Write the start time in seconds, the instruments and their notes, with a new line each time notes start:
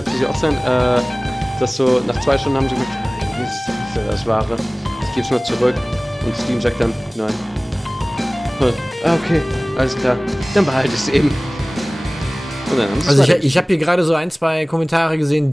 0.05 picked electric bass A#1, electric slide guitar A#5, snare, open hi-hat
0.22 electric slide guitar G5
0.35 electric slide guitar A#5, kick, open hi-hat
0.51 picked electric bass G1, electric slide guitar G5, kick, open hi-hat
0.66 electric slide guitar A#5
0.80 picked electric bass A#1, electric slide guitar G5, kick, open hi-hat
0.96 picked electric bass A#1, electric slide guitar A#5, snare, open hi-hat
1.10 electric slide guitar G5
1.23 electric slide guitar G5, kick, open hi-hat
1.42 picked electric bass G1, kick, open hi-hat
1.71 muted picked electric bass stroke, open hi-hat
1.86 picked electric bass A#1, snare, open hi-hat
2.15 electric slide guitar A#5, kick, open hi-hat
2.28 picked electric bass G1, electric slide guitar G5, kick
2.32 open hi-hat
2.45 electric slide guitar A#5
2.60 picked electric bass A#1, electric slide guitar G5, kick, open hi-hat
2.75 picked electric bass A#1, electric slide guitar A#5, snare, open hi-hat
2.90 electric slide guitar G5
3.04 electric slide guitar A#5, kick, open hi-hat
3.20 picked electric bass G1, electric slide guitar G5, kick, open hi-hat
3.34 electric slide guitar G5
3.51 muted picked electric bass stroke, open hi-hat
3.67 picked electric bass A#1, snare, open hi-hat
3.96 kick, open hi-hat
4.11 picked electric bass G1, kick, open hi-hat
4.41 picked electric bass A#1, kick, open hi-hat
4.57 picked electric bass G1, snare, open hi-hat
4.86 picked electric bass C2, electric slide guitar C6, kick, open hi-hat
5.01 picked electric bass G1, electric slide guitar A#5, kick, open hi-hat
5.16 electric slide guitar G5
5.31 electric slide guitar F5, muted picked electric bass stroke, open hi-hat
5.48 picked electric bass A#1, electric slide guitar D5, snare, open hi-hat
5.62 electric slide guitar C5
5.76 electric slide guitar D5, kick, open hi-hat
5.93 picked electric bass G1, kick, open hi-hat
6.21 picked electric bass A#1, kick, open hi-hat
6.37 picked electric bass G1, snare, open hi-hat
6.66 picked electric bass C2, kick, open hi-hat
6.82 picked electric bass G1, kick, open hi-hat
7.11 muted picked electric bass stroke, open hi-hat
7.28 picked electric bass A#1, snare, open hi-hat
7.56 kick, open hi-hat
7.72 picked electric bass G1, kick, open hi-hat
7.86 electric slide guitar C6
8.00 picked electric bass A#1, electric slide guitar A#5, kick, open hi-hat
8.17 picked electric bass A#1, electric slide guitar G5, snare, open hi-hat
8.33 electric slide guitar F5
8.45 electric slide guitar D5, kick, open hi-hat
8.62 picked electric bass G1, electric slide guitar C#5, kick, open hi-hat
8.78 electric slide guitar C5
8.90 electric slide guitar A#4, muted picked electric bass stroke, open hi-hat
9.05 picked electric bass A#1, electric slide guitar G4, snare, open hi-hat
9.21 electric slide guitar G4
9.35 kick, open hi-hat
9.51 picked electric bass G1, kick, open hi-hat
9.80 picked electric bass A#1, kick, open hi-hat
9.97 picked electric bass A#1, snare
10.27 snare
10.33 kick
10.40 picked electric bass G1, distorted electric guitar G2 D3, kick, crash
10.67 picked electric bass G1, distorted electric guitar G2 D3, open hi-hat
10.85 picked electric bass A#1, distorted electric guitar G2 E3, snare, open hi-hat
11.13 picked electric bass A#1, distorted electric guitar G2 E3, kick, open hi-hat
11.30 picked electric bass C2, distorted electric guitar G2 E3, kick, open hi-hat
11.58 picked electric bass C2, distorted electric guitar G2 E3, kick, open hi-hat
11.75 picked electric bass D#2, distorted electric guitar G2 D3, snare, open hi-hat
12.04 picked electric bass D#2, distorted electric guitar G2 D3, kick, open hi-hat
12.20 picked electric bass C2, distorted electric guitar C3 G3, kick, open hi-hat
12.48 picked electric bass C2, distorted electric guitar C3 G3, open hi-hat
12.64 picked electric bass D#2, distorted electric guitar C3 A3, snare, open hi-hat
12.92 picked electric bass D#2, distorted electric guitar C3 A3, kick, open hi-hat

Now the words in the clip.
natürlich auch sein, äh, dass so nach zwei Stunden haben sie gemerkt, ah, irgendwie ist es doch nicht so das Wahre. Ich gebe es mal zurück. Und Steam sagt dann, nein. Ah, okay, alles klar. Dann behalte ich es eben. Und dann haben sie Also ich, ich habe hier gerade so ein, zwei Kommentare gesehen.